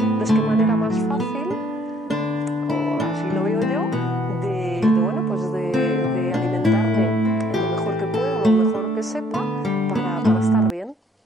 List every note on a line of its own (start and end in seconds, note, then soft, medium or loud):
0.00 1.19 A2 medium
0.00 0.29 B3 medium
0.00 0.60 C4 medium
0.29 0.59 D3 medium
0.29 1.19 A3 medium
0.59 0.89 E3 medium
0.90 1.20 F#3 medium
1.20 2.71 B3 medium
1.50 2.10 D4 medium
2.10 3.00 D3 medium
2.10 2.99 D4 medium
2.70 3.00 E4 medium
3.00 4.79 E3 medium
3.00 3.61 D4 medium
3.30 3.92 G3 medium
3.62 3.92 C4 medium
3.92 4.79 B2 medium
3.92 4.82 B3 medium
4.82 5.73 D3 medium
4.82 6.34 A3 medium
5.74 6.04 D3 medium
5.74 6.34 C4 medium
6.04 6.34 C3 soft
6.34 6.64 B2 medium
6.34 6.64 D4 medium
6.64 8.45 A2 medium
6.64 7.53 E4 medium
6.94 8.41 A3 medium
7.25 7.84 C4 soft
7.54 8.41 E3 medium
7.54 8.45 G4 medium
7.86 8.45 C4 soft
8.14 8.45 A4 medium
8.45 9.34 A3 medium
8.75 10.21 D4 medium
9.34 10.25 D3 medium
9.34 9.64 B3 medium
9.65 9.95 G3 medium
9.95 10.25 B3 medium
10.24 10.70 A2 medium
10.24 10.70 A3 medium